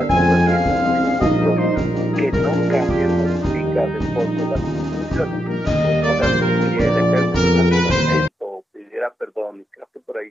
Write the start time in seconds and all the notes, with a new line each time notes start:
0.09 F2 G#3 C4 G#5, concert bass drum, snare
0.28 F3 G#3 C4 G#4
0.47 F3 G#3 C4 G#4 F5
0.66 C2 D4, concert bass drum, snare
0.83 F3 G#3 C4 G#4
1.03 F3 G#3 C4 D4 G#4
1.20 A#1 G3 D#4 D#5, concert bass drum, snare, crash
1.40 G3 A#3 D#4 G4
1.57 G3 A#3 D#4 G4 C5
1.76 A#1 A#4, concert bass drum, snare
1.95 G3 A#3 D#4 G4, snare
2.13 G3 A#3 D#4 G4 G#4, snare
2.33 A#1 G#3 D4 F4 A#4, concert bass drum, snare
2.51 G#3 A#3 D4 F4
2.69 G#3 A#3 D4 F4 G#4
2.88 F2 G4, concert bass drum, snare
3.07 G#3 A#3 D4 F4
3.24 G#3 A#3 D4 F4
3.42 D#2 G3 D#4 G4, concert bass drum, snare
3.62 G3 A#3 D#4
3.80 G3 A#3 D#4
4.00 A#1 D#4, concert bass drum, snare
4.17 G3 A#3 D#4, snare
4.35 G3 A#3 D#4 G4, snare
4.55 D#2 F4, concert bass drum, snare
4.73 G3 A#3 D#4
4.91 G3 A#3 D#4
5.10 A#1 G4, concert bass drum, snare
5.29 G3 A#3 D#4
5.46 G3 A#3 D#4 A#4
5.66 D#2 G3 A#3 D#5, concert bass drum, snare, crash
5.84 A#3 G4 A#4
6.03 A#3 G4 A#4 D5
6.22 A#1 C5, concert bass drum, snare
6.41 A#3 G4 A#4
6.60 A#3 G4 A#4, snare
6.78 A#1 G#3 B3 D5, concert bass drum, snare
6.97 B3 F4 G#4
7.15 B3 F4 G#4 D5, snare
7.34 F2 A#4, concert bass drum, snare
7.54 B3 F4 G#4
7.71 B3 F4 G#4 B4, snare
7.89 D#2 G3 A#3 C5, concert bass drum, snare
8.10 A#3 D#4 G4